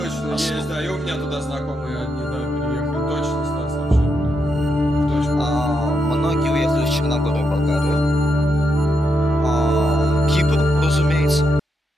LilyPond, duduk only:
\new Staff \with { instrumentName = "Duduk" } { \time 4/4 \key d \minor \tempo 4 = 62 a8 r8 c'4 d'4 e'8. r16 | d'2 e'4 d'4 | d'8 r8 e'2 r4 | }